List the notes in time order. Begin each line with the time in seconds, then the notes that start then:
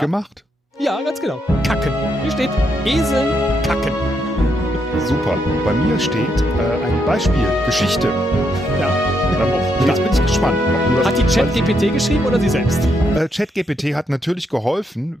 0.76 C#4 A#4
1.30 C#4 B4
1.46 C#2 C#3 G#3 C#4 E4 G#4 C#5 E5, taiko
1.50 E5
1.68 C#2 G#3
2.03 C#2 C#3
2.19 C#2 G#3 F#4 D#5
2.40 C#2 E3
2.57 C#2 C#3, taiko
2.76 C#2 G#3
2.92 C#2 C#3 G#4 E5
2.96 G#4
3.12 C#2 G#3
3.29 C#2 E3
3.47 C#2 C#3, taiko
3.64 C#2 G#3 E4 C#5
3.85 C#2 E3
4.00 C#2 C#3
4.21 C#2 G#3
4.35 D#2 D#3 B3 D#4 F#4 B4 D#5, taiko
4.40 D#2
4.56 D#2 F#3
4.93 D#2 D#3
5.09 D#2 F#3 G#4
5.29 D#2 D#3
5.44 D#2 D#3, taiko
5.65 D#2 F#3
5.82 D#2 D#3 F#4
6.01 D#2 F#3
6.17 D#2 D#3 G#4
6.35 D#2 D#3, taiko
6.52 D#2 F#3 B3 G#4
6.72 D#2 D#3
6.89 D#2 D#3
7.07 D#2 F#3 C#4 A#4
7.23 F#1 F#2 C#3 A#3 F#4 A#4 C#5 D#5, taiko
7.43 F#2 F#3
7.60 G#4
7.79 F#2 C#3
7.96 F#1 F#2 C#3 F#3 F#4 A#4 C#5
8.14 F#2 C#3
8.32 F#1 F#2 C#3 G#4, taiko
8.50 F#2 F#3
8.67 F#1 F#2 C#3 F#4 D#5
8.88 F#2 F#3
9.05 F#1 F#2 C#3 A#4
9.22 F#2 C#3, taiko
9.38 F#1 F#2 F#3 C#5
9.42 F#4 G#4
9.58 F#2 C#3
9.76 F#1 F#2 C#3 F#4
9.94 F#2 F#3
10.11 E1 E2 E3 G#3 B3 E4 G#4 B4 E5, taiko
10.31 E2 G#3
10.67 E2 E3
10.85 E1 E2 G#3 F#4
11.03 E2 E3
11.20 E1 E2 E3 E4, taiko
11.39 E2 G#3
11.55 E1 E2 E3
11.75 E2 G#3
11.93 E1 E2 E3
12.11 E2 E3, taiko
12.29 E1 E2 G#3 F#4, taiko high
12.47 E2 E3, taiko mid
12.65 E1 E2 E3 E4, taiko mid
12.83 E2 G#3, taiko low
13.00 C#2 C#3 C#4 G#4 C#5 E5, taiko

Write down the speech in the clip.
gemacht? Ja, ganz genau. Kacken. Hier steht Eseln kacken. Super. Bei mir steht äh, ein Beispiel, Geschichte. Ja. Dann, Oh, und stark. jetzt bin ich gespannt, ob du das. Hat die Chat-GPT geschrieben oder sie selbst? Äh, ChatGPT hat natürlich geholfen, Ah.